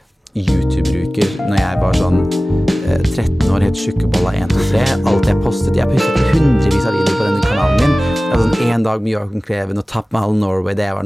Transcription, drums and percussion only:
0, 0, Header, 1, 2, 480
1, 0, Start_track
1, 0, Tempo, 731707
1, 316, Time_signature, 4, 2, 24, 8
1, 5725, End_track
2, 0, Start_track
2, 0, Title_t, "Drums"
2, 313, Note_on_c, 9, 36, 89
2, 314, Note_on_c, 9, 42, 74
2, 379, Note_off_c, 9, 36, 0
2, 380, Note_off_c, 9, 42, 0
2, 558, Note_on_c, 9, 42, 58
2, 623, Note_off_c, 9, 42, 0
2, 796, Note_on_c, 9, 42, 92
2, 801, Note_on_c, 9, 38, 110
2, 862, Note_off_c, 9, 42, 0
2, 867, Note_off_c, 9, 38, 0
2, 1032, Note_on_c, 9, 42, 66
2, 1037, Note_on_c, 9, 36, 104
2, 1098, Note_off_c, 9, 42, 0
2, 1103, Note_off_c, 9, 36, 0
2, 1271, Note_on_c, 9, 42, 97
2, 1273, Note_on_c, 9, 36, 84
2, 1337, Note_off_c, 9, 42, 0
2, 1338, Note_off_c, 9, 36, 0
2, 1519, Note_on_c, 9, 42, 65
2, 1584, Note_off_c, 9, 42, 0
2, 1758, Note_on_c, 9, 42, 70
2, 1759, Note_on_c, 9, 38, 95
2, 1824, Note_off_c, 9, 38, 0
2, 1824, Note_off_c, 9, 42, 0
2, 1998, Note_on_c, 9, 36, 89
2, 2003, Note_on_c, 9, 42, 69
2, 2063, Note_off_c, 9, 36, 0
2, 2069, Note_off_c, 9, 42, 0
2, 2235, Note_on_c, 9, 36, 91
2, 2236, Note_on_c, 9, 42, 68
2, 2300, Note_off_c, 9, 36, 0
2, 2302, Note_off_c, 9, 42, 0
2, 2480, Note_on_c, 9, 42, 61
2, 2546, Note_off_c, 9, 42, 0
2, 2715, Note_on_c, 9, 42, 103
2, 2720, Note_on_c, 9, 38, 94
2, 2781, Note_off_c, 9, 42, 0
2, 2786, Note_off_c, 9, 38, 0
2, 2950, Note_on_c, 9, 42, 61
2, 2954, Note_on_c, 9, 36, 99
2, 3016, Note_off_c, 9, 42, 0
2, 3020, Note_off_c, 9, 36, 0
2, 3189, Note_on_c, 9, 42, 109
2, 3255, Note_off_c, 9, 42, 0
2, 3317, Note_on_c, 9, 38, 32
2, 3383, Note_off_c, 9, 38, 0
2, 3433, Note_on_c, 9, 36, 93
2, 3434, Note_on_c, 9, 42, 56
2, 3499, Note_off_c, 9, 36, 0
2, 3500, Note_off_c, 9, 42, 0
2, 3918, Note_on_c, 9, 38, 76
2, 3983, Note_off_c, 9, 38, 0
2, 4038, Note_on_c, 9, 38, 80
2, 4103, Note_off_c, 9, 38, 0
2, 4155, Note_on_c, 9, 36, 93
2, 4156, Note_on_c, 9, 42, 74
2, 4220, Note_off_c, 9, 36, 0
2, 4221, Note_off_c, 9, 42, 0
2, 4400, Note_on_c, 9, 42, 64
2, 4466, Note_off_c, 9, 42, 0
2, 4634, Note_on_c, 9, 42, 96
2, 4639, Note_on_c, 9, 38, 95
2, 4700, Note_off_c, 9, 42, 0
2, 4705, Note_off_c, 9, 38, 0
2, 4871, Note_on_c, 9, 42, 60
2, 4876, Note_on_c, 9, 36, 92
2, 4876, Note_on_c, 9, 38, 32
2, 4937, Note_off_c, 9, 42, 0
2, 4941, Note_off_c, 9, 36, 0
2, 4942, Note_off_c, 9, 38, 0
2, 5107, Note_on_c, 9, 42, 87
2, 5111, Note_on_c, 9, 36, 87
2, 5172, Note_off_c, 9, 42, 0
2, 5176, Note_off_c, 9, 36, 0
2, 5354, Note_on_c, 9, 42, 58
2, 5419, Note_off_c, 9, 42, 0
2, 5474, Note_on_c, 9, 36, 70
2, 5540, Note_off_c, 9, 36, 0
2, 5595, Note_on_c, 9, 42, 64
2, 5596, Note_on_c, 9, 38, 91
2, 5661, Note_off_c, 9, 42, 0
2, 5662, Note_off_c, 9, 38, 0
2, 5725, End_track
0, 0, End_of_file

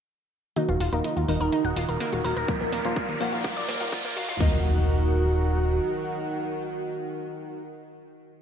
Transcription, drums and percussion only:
0, 0, Header, 1, 2, 480
1, 0, Start_track
1, 0, Key_signature, -6, "minor"
1, 0, Tempo, 480000
1, 565, Time_signature, 4, 2, 24, 8
1, 8417, End_track
2, 0, Start_track
2, 0, Title_t, "Drums"
2, 564, Note_on_c, 9, 42, 43
2, 564, Note_on_c, 9, 47, 49
2, 664, Note_off_c, 9, 42, 0
2, 664, Note_off_c, 9, 47, 0
2, 686, Note_on_c, 9, 42, 22
2, 686, Note_on_c, 9, 64, 86
2, 786, Note_off_c, 9, 42, 0
2, 786, Note_off_c, 9, 64, 0
2, 804, Note_on_c, 9, 46, 99
2, 904, Note_off_c, 9, 46, 0
2, 926, Note_on_c, 9, 42, 33
2, 1026, Note_off_c, 9, 42, 0
2, 1044, Note_on_c, 9, 42, 45
2, 1044, Note_on_c, 9, 47, 51
2, 1144, Note_off_c, 9, 42, 0
2, 1144, Note_off_c, 9, 47, 0
2, 1166, Note_on_c, 9, 42, 21
2, 1266, Note_off_c, 9, 42, 0
2, 1284, Note_on_c, 9, 46, 95
2, 1384, Note_off_c, 9, 46, 0
2, 1406, Note_on_c, 9, 42, 34
2, 1506, Note_off_c, 9, 42, 0
2, 1524, Note_on_c, 9, 42, 46
2, 1524, Note_on_c, 9, 47, 60
2, 1624, Note_off_c, 9, 42, 0
2, 1624, Note_off_c, 9, 47, 0
2, 1646, Note_on_c, 9, 42, 22
2, 1746, Note_off_c, 9, 42, 0
2, 1764, Note_on_c, 9, 46, 102
2, 1864, Note_off_c, 9, 46, 0
2, 1886, Note_on_c, 9, 42, 34
2, 1986, Note_off_c, 9, 42, 0
2, 2004, Note_on_c, 9, 42, 47
2, 2004, Note_on_c, 9, 47, 68
2, 2104, Note_off_c, 9, 42, 0
2, 2104, Note_off_c, 9, 47, 0
2, 2126, Note_on_c, 9, 42, 23
2, 2226, Note_off_c, 9, 42, 0
2, 2244, Note_on_c, 9, 46, 90
2, 2344, Note_off_c, 9, 46, 0
2, 2366, Note_on_c, 9, 42, 33
2, 2466, Note_off_c, 9, 42, 0
2, 2484, Note_on_c, 9, 36, 123
2, 2484, Note_on_c, 9, 42, 42
2, 2584, Note_off_c, 9, 36, 0
2, 2585, Note_off_c, 9, 42, 0
2, 2606, Note_on_c, 9, 42, 23
2, 2606, Note_on_c, 9, 64, 88
2, 2706, Note_off_c, 9, 42, 0
2, 2706, Note_off_c, 9, 64, 0
2, 2724, Note_on_c, 9, 46, 112
2, 2724, Note_on_c, 9, 47, 77
2, 2824, Note_off_c, 9, 46, 0
2, 2824, Note_off_c, 9, 47, 0
2, 2846, Note_on_c, 9, 42, 33
2, 2946, Note_off_c, 9, 42, 0
2, 2964, Note_on_c, 9, 36, 127
2, 2964, Note_on_c, 9, 42, 44
2, 2964, Note_on_c, 9, 47, 82
2, 3064, Note_off_c, 9, 36, 0
2, 3064, Note_off_c, 9, 42, 0
2, 3064, Note_off_c, 9, 47, 0
2, 3086, Note_on_c, 9, 42, 23
2, 3186, Note_off_c, 9, 42, 0
2, 3204, Note_on_c, 9, 46, 97
2, 3204, Note_on_c, 9, 47, 89
2, 3304, Note_off_c, 9, 46, 0
2, 3304, Note_off_c, 9, 47, 0
2, 3326, Note_on_c, 9, 42, 34
2, 3426, Note_off_c, 9, 42, 0
2, 3444, Note_on_c, 9, 36, 127
2, 3444, Note_on_c, 9, 42, 46
2, 3444, Note_on_c, 9, 47, 92
2, 3544, Note_off_c, 9, 36, 0
2, 3544, Note_off_c, 9, 42, 0
2, 3544, Note_off_c, 9, 47, 0
2, 3566, Note_on_c, 9, 42, 23
2, 3566, Note_on_c, 9, 47, 82
2, 3666, Note_off_c, 9, 42, 0
2, 3666, Note_off_c, 9, 47, 0
2, 3684, Note_on_c, 9, 46, 111
2, 3684, Note_on_c, 9, 47, 99
2, 3784, Note_off_c, 9, 46, 0
2, 3784, Note_off_c, 9, 47, 0
2, 3807, Note_on_c, 9, 42, 34
2, 3807, Note_on_c, 9, 47, 88
2, 3907, Note_off_c, 9, 42, 0
2, 3907, Note_off_c, 9, 47, 0
2, 3925, Note_on_c, 9, 36, 127
2, 3925, Note_on_c, 9, 42, 48
2, 3925, Note_on_c, 9, 47, 102
2, 4025, Note_off_c, 9, 36, 0
2, 4025, Note_off_c, 9, 42, 0
2, 4025, Note_off_c, 9, 47, 0
2, 4047, Note_on_c, 9, 42, 23
2, 4047, Note_on_c, 9, 47, 94
2, 4047, Note_on_c, 9, 64, 75
2, 4147, Note_off_c, 9, 42, 0
2, 4147, Note_off_c, 9, 47, 0
2, 4147, Note_off_c, 9, 64, 0
2, 4165, Note_on_c, 9, 46, 96
2, 4165, Note_on_c, 9, 47, 104
2, 4265, Note_off_c, 9, 46, 0
2, 4265, Note_off_c, 9, 47, 0
2, 4287, Note_on_c, 9, 42, 36
2, 4287, Note_on_c, 9, 47, 97
2, 4387, Note_off_c, 9, 42, 0
2, 4387, Note_off_c, 9, 47, 0
2, 4405, Note_on_c, 9, 36, 112
2, 4405, Note_on_c, 9, 49, 90
2, 4505, Note_off_c, 9, 36, 0
2, 4505, Note_off_c, 9, 49, 0
2, 8417, End_track
0, 0, End_of_file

